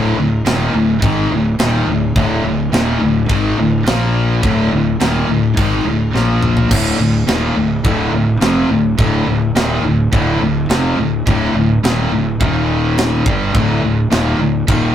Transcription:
Already playing: fingered electric bass D1, distorted electric guitar D2 A2 D3
0.18 fingered electric bass D1, distorted electric guitar D2 A2
0.46 fingered electric bass D#1, distorted electric guitar D#2 A#2 D#3, snare, crash
0.74 fingered electric bass D1, distorted electric guitar D2 A2
1.02 fingered electric bass G#1, distorted electric guitar G#2 D#3 G#3, kick, crash
1.30 fingered electric bass D1, distorted electric guitar D2 A2
1.59 fingered electric bass D#1, distorted electric guitar D#2 A#2 D#3, snare, crash
1.87 fingered electric bass D1, distorted electric guitar D2 A2
2.16 fingered electric bass D1, distorted electric guitar D2 A2 D3, kick, crash
2.44 fingered electric bass D1, distorted electric guitar D2 A2
2.72 fingered electric bass D#1, distorted electric guitar D#2 A#2 D#3, snare, crash
3.01 fingered electric bass D1, distorted electric guitar D2 A2
3.29 fingered electric bass G#1, distorted electric guitar G#2 D#3 G#3, kick, crash
3.58 fingered electric bass D1, distorted electric guitar D2 A2
3.86 fingered electric bass A#1, distorted electric guitar A#2 F3 A#3, snare, crash
4.43 fingered electric bass D1, distorted electric guitar D2 A2 D3, kick, crash
4.72 fingered electric bass D1, distorted electric guitar D2 A2
5.00 fingered electric bass D#1, distorted electric guitar D#2 A#2 D#3, snare, crash
5.29 fingered electric bass D1, distorted electric guitar D2 A2
5.57 fingered electric bass G#1, distorted electric guitar G#2 D#3 G#3, kick, crash
5.85 fingered electric bass D1, distorted electric guitar D2 A2
6.13 fingered electric bass A#1, distorted electric guitar A#2 F3 A#3, snare
6.42 mid tom
6.57 floor tom
6.70 fingered electric bass D1, distorted electric guitar D2 A2 D3, kick, crash, china
6.98 fingered electric bass D1, distorted electric guitar D2 A2
7.27 fingered electric bass D#1, distorted electric guitar D#2 A#2 D#3, snare, china
7.56 fingered electric bass D1, distorted electric guitar D2 A2
7.84 fingered electric bass D1, distorted electric guitar D2 A2 D3, kick, china
8.12 fingered electric bass D1, distorted electric guitar D2 A2
8.40 fingered electric bass F1, distorted electric guitar F2 C3 F3, snare, china
8.69 fingered electric bass D1, distorted electric guitar D2 A2
8.98 fingered electric bass D1, distorted electric guitar D2 A2 D3, kick, china
9.26 fingered electric bass D1, distorted electric guitar D2 A2
9.55 fingered electric bass D#1, distorted electric guitar D#2 A#2 D#3, snare, china
9.83 fingered electric bass D1, distorted electric guitar D2 A2
10.12 fingered electric bass D1, distorted electric guitar D2 A2 D3, kick, china
10.41 fingered electric bass D1, distorted electric guitar D2 A2
10.69 fingered electric bass F1, distorted electric guitar F2 C3 F3, snare, china
10.98 fingered electric bass D1, distorted electric guitar D2 A2
11.27 fingered electric bass D1, distorted electric guitar D2 A2 D3, kick, china
11.54 fingered electric bass D1, distorted electric guitar D2 A2
11.83 fingered electric bass D#1, distorted electric guitar D#2 A#2 D#3, snare, china
12.12 fingered electric bass D1, distorted electric guitar D2 A2
12.40 fingered electric bass D#1, distorted electric guitar D#2 A#2 D#3, kick, china
12.98 snare, china
13.26 fingered electric bass G1, distorted electric guitar G2 D3 G3, kick
13.53 fingered electric bass D1, distorted electric guitar D2 A2 D3, kick, china
13.83 fingered electric bass D1, distorted electric guitar D2 A2
14.10 fingered electric bass D#1, distorted electric guitar D#2 A#2 D#3, snare, china
14.39 fingered electric bass D1, distorted electric guitar D2 A2
14.68 fingered electric bass D#1, distorted electric guitar D#2 A#2 D#3, kick, china

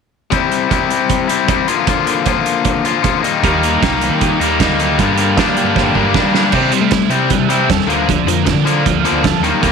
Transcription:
0.31 overdriven electric guitar C3 G3 C4 E4, kick, closed hi-hat
0.52 closed hi-hat
0.70 overdriven electric guitar C3 G3 C4 E4, kick, closed hi-hat
0.91 closed hi-hat
1.10 kick, closed hi-hat
1.28 overdriven electric guitar G3 C4 E4, closed hi-hat
1.48 overdriven electric guitar C3 G3 C4 E4, kick, closed hi-hat
1.68 overdriven electric guitar D3 F3 A#3 F4, closed hi-hat
1.86 overdriven electric guitar D3 F3 A#3 F4, kick, closed hi-hat
2.07 closed hi-hat
2.25 overdriven electric guitar D3 F3 A#3 F4, kick, closed hi-hat
2.46 closed hi-hat
2.65 kick, closed hi-hat
2.85 overdriven electric guitar F3 A#3 F4, closed hi-hat
3.02 overdriven electric guitar D3 F3 A#3 F4, kick, closed hi-hat
3.22 overdriven electric guitar D#3 G3 A#3 D#4, closed hi-hat
3.42 fingered electric bass D#2, overdriven electric guitar D#3 G3 A#3 D#4, kick, closed hi-hat
3.63 overdriven electric guitar A#3, closed hi-hat
3.81 fingered electric bass C2, overdriven electric guitar D#3 G3 A#3 D#4, kick, snare, closed hi-hat
4.01 overdriven electric guitar G4, closed hi-hat
4.09 fingered electric bass D#3
4.21 overdriven electric guitar D#4, kick, closed hi-hat
4.40 fingered electric bass D#2, overdriven electric guitar G3 A#3 D#4, closed hi-hat
4.59 overdriven electric guitar D#3 G3 A#3 D#4, kick, snare, closed hi-hat
4.69 fingered electric bass D2
4.79 overdriven electric guitar G3 A#3 D#4 G4, closed hi-hat
4.98 fingered electric bass G2, overdriven electric guitar G2 D3 G3 A#3 D4, kick, closed hi-hat
5.18 overdriven electric guitar A#3, closed hi-hat
5.37 overdriven electric guitar D3 G3 A#3 D4, fingered electric bass G3, kick, snare, closed hi-hat
5.57 overdriven electric guitar G4, closed hi-hat
5.64 fingered electric bass G2
5.76 overdriven electric guitar D4, kick, snare
5.95 fingered electric bass G2, overdriven electric guitar G3 A#3 D4, kick
6.14 overdriven electric guitar G2 D3 G3 A#3 D4, kick, snare
6.23 fingered electric bass G3
6.32 overdriven electric guitar G3 A#3 D4 G4, snare
6.52 fingered electric bass C3, overdriven electric guitar C3 G3 C4, kick, crash
6.72 overdriven electric guitar C3 G3, closed hi-hat
6.81 fingered electric bass A3
6.91 overdriven electric guitar C3 G3 E4, kick, snare, closed hi-hat
7.09 fingered electric bass C3, overdriven electric guitar C3 G3 C4, closed hi-hat
7.29 overdriven electric guitar C3 E3 G3, kick, closed hi-hat
7.39 fingered electric bass C3
7.49 overdriven electric guitar C3 G3 C4 E4, closed hi-hat
7.68 fingered electric bass E2, overdriven electric guitar C3 G3 A4, kick, snare, closed hi-hat
7.81 snare
7.86 fingered electric bass D2, overdriven electric guitar D3 F3 A#3, closed hi-hat
8.08 overdriven electric guitar D3 F3, kick, closed hi-hat
8.25 fingered electric bass F2, overdriven electric guitar D3 F3 A#3, closed hi-hat
8.45 overdriven electric guitar D3 F3 D4, kick, snare, closed hi-hat
8.54 fingered electric bass D3
8.65 overdriven electric guitar D3 F3 A#3, closed hi-hat
8.85 fingered electric bass D2, overdriven electric guitar D3 F3, kick, closed hi-hat
9.04 overdriven electric guitar D3 F3 A#3 D4, closed hi-hat
9.11 fingered electric bass D2
9.23 overdriven electric guitar D3 F3 A4, kick, snare, closed hi-hat
9.40 fingered electric bass D#2, overdriven electric guitar D#3 G3
9.44 overdriven electric guitar A#3, closed hi-hat
9.61 fingered electric bass D#2, overdriven electric guitar D#3 G3 A#3, kick, closed hi-hat

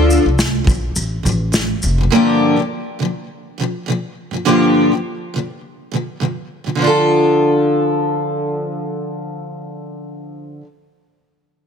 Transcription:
Already playing: upright bass D2, steel-string acoustic guitar D3 F3 D4 F4 A4
0.10 shaker
0.23 upright bass C2, steel-string acoustic guitar D3 F3
0.39 snare, shaker
0.64 upright bass A#1, steel-string acoustic guitar D3 F3, kick
0.68 shaker
0.96 upright bass A1, shaker
1.23 upright bass A1, steel-string acoustic guitar D3 F3, shaker
1.52 steel-string acoustic guitar D3 F3, snare, shaker
1.82 upright bass F1, shaker
1.98 steel-string acoustic guitar D3 F3
2.10 steel-string acoustic guitar G2 D3 F3 A#3 D4 G4
2.56 steel-string acoustic guitar G2 D3 F3
2.99 steel-string acoustic guitar G2 D3 F3
3.58 steel-string acoustic guitar G2 D3 F3
3.86 steel-string acoustic guitar G2 D3 F3
4.31 steel-string acoustic guitar G2 D3 F3
4.45 steel-string acoustic guitar G2 D3 F3 A#3 D4 G4
4.92 steel-string acoustic guitar G2 D3 F3
5.34 steel-string acoustic guitar G2 D3 F3
5.91 steel-string acoustic guitar G2 D3 F3
6.20 steel-string acoustic guitar G2 D3 F3
6.64 steel-string acoustic guitar G2 D3 F3
6.75 steel-string acoustic guitar D3 F3
6.82 steel-string acoustic guitar D4 F4
6.87 steel-string acoustic guitar A4

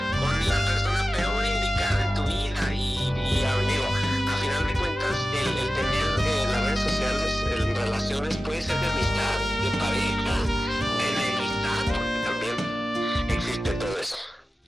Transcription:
Already playing: steel-string acoustic guitar G2 G3 A#3 D4 G4, upright piano A#3 G4
0.00 trumpet C5
0.12 upright bass F1, steel-string acoustic guitar D4, trumpet D5, shaker
0.34 shaker
0.45 upright bass G1, steel-string acoustic guitar G2, upright piano G3 G4 D5, kick, shaker
0.51 trumpet F5
0.83 trumpet G5, shaker
1.08 trumpet F5
1.13 trumpet D#5
1.18 steel-string acoustic guitar D4, trumpet F5, snare, shaker
1.55 steel-string acoustic guitar G4, shaker
1.75 kick, shaker
1.90 upright bass G1, steel-string acoustic guitar G3, kick, shaker
2.26 steel-string acoustic guitar D4, kick, shaker
2.47 shaker
2.62 steel-string acoustic guitar G4, snare, shaker
2.96 upright bass F1, steel-string acoustic guitar D4, trumpet B4, shaker
3.30 upright bass G1, upright piano B3 G4 D5, kick, shaker
3.35 steel-string acoustic guitar G2
3.69 steel-string acoustic guitar B3, shaker
3.89 upright bass G1
4.03 steel-string acoustic guitar C4, snare, shaker
4.26 steel-string acoustic guitar D4
4.40 steel-string acoustic guitar G4, shaker
4.60 kick
4.75 steel-string acoustic guitar G3, trumpet B4, kick, shaker
4.97 trumpet C5
5.10 upright bass B1, steel-string acoustic guitar D4, trumpet D5, shaker
5.45 steel-string acoustic guitar G4, trumpet B4, snare, shaker
5.69 trumpet C5
5.82 upright bass F1, steel-string acoustic guitar D4, trumpet D5, shaker
6.03 shaker
6.16 upright bass G1, steel-string acoustic guitar G3, upright piano A#3 G4, trumpet D#5, kick, shaker
6.20 upright piano D#5
6.54 steel-string acoustic guitar A#3, trumpet F5, shaker
6.76 trumpet D#5
6.88 steel-string acoustic guitar D#4, snare, shaker
7.25 steel-string acoustic guitar G4, shaker
7.46 kick
7.60 upright bass G1, steel-string acoustic guitar A#3, kick, shaker
7.96 steel-string acoustic guitar D#4, shaker
8.30 steel-string acoustic guitar G4, snare, shaker
8.66 upright bass F1, steel-string acoustic guitar D#4, trumpet A#4, shaker
8.88 shaker
9.00 upright bass G1, upright piano A#3 G4 D5, kick, shaker
9.04 steel-string acoustic guitar G2
9.38 steel-string acoustic guitar A#3, shaker
9.59 upright bass G1
9.73 steel-string acoustic guitar D4, snare, shaker
10.09 steel-string acoustic guitar G4, shaker
10.31 kick
10.44 steel-string acoustic guitar G3, trumpet A#4, kick, shaker
10.68 trumpet C5
10.79 upright bass A#1, steel-string acoustic guitar D4, trumpet D5, shaker
11.16 steel-string acoustic guitar G4, snare, shaker
11.40 trumpet A#4
11.50 upright bass G#1, steel-string acoustic guitar D4, shaker
11.74 shaker
11.85 upright bass A#1, steel-string acoustic guitar A#2, upright piano A#3 F4, kick, shaker
11.89 trumpet C5, upright piano D5
12.23 steel-string acoustic guitar A#3, shaker
12.46 trumpet D5
12.58 steel-string acoustic guitar D4, trumpet D5, snare, shaker
12.95 steel-string acoustic guitar F4, shaker
13.15 kick, shaker
13.29 upright bass A#1, steel-string acoustic guitar F3, kick, shaker
13.65 steel-string acoustic guitar D4, upright piano D5, kick, shaker
13.87 shaker

